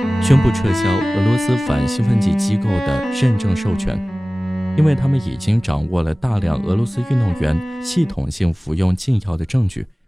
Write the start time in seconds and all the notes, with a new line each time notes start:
0.02 F#2 A3
0.68 E4
1.01 D4
1.67 B3
2.00 G3
2.67 C#4
3.03 B3
3.37 A3
3.73 G3
4.08 F#2 F#3
6.26 G3
6.96 C#4
7.32 B3
8.01 G3